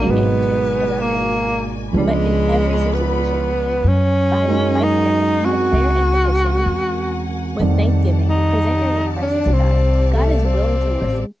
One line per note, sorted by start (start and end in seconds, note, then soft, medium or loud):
0.00 1.91 F#3 soft
0.00 1.91 G#3 soft
0.00 0.12 A#3 medium
0.00 1.90 D5 medium
0.05 1.90 G#1 medium
0.05 1.94 B2 soft
0.05 1.91 F#4 medium
0.05 1.91 A#4 medium
0.05 1.93 A#4 soft
0.05 1.91 G#5 medium
0.11 1.03 B3 medium
0.11 1.96 D#4 soft
1.02 1.76 A#3 medium
1.91 3.80 C#2 medium
1.91 3.83 F3 soft
1.91 3.83 G#3 soft
1.91 3.84 B3 soft
1.91 3.85 C#4 soft
1.91 3.82 F4 medium
1.91 3.82 C#5 soft
1.91 3.82 D5 soft
1.91 3.82 B5 medium
1.96 2.95 G#3 medium
1.96 3.85 D4 soft
2.94 3.90 B3 medium
3.84 5.68 F#2 medium
3.84 7.57 F#4 medium
3.84 7.57 A#4 soft
3.84 9.43 F#5 medium
3.84 7.56 G#5 medium
3.88 4.84 C#4 medium
4.45 7.59 F#3 soft
4.45 5.39 G#3 soft
4.45 7.60 A#3 soft
4.49 7.61 C#4 soft
4.49 7.61 D#4 soft
4.83 5.47 D#4 medium
5.41 7.60 G#3 soft
5.41 7.60 C4 soft
5.45 7.31 F#4 medium
5.73 6.62 C#2 medium
6.66 7.56 E2 medium
7.58 9.42 F2 medium
7.58 11.28 D#3 soft
7.58 11.28 G3 soft
7.58 11.28 A3 soft
7.58 11.28 C4 soft
7.58 11.28 G4 medium
7.58 11.28 D5 medium
7.58 11.28 D5 soft
7.58 11.28 A5 medium
8.29 9.15 D#4 medium
9.22 9.55 D4 medium
9.45 10.97 C2 medium
9.45 11.28 F5 medium
9.53 10.12 C4 medium
10.14 10.47 A3 medium
10.45 11.28 C4 medium
11.02 11.28 A1 medium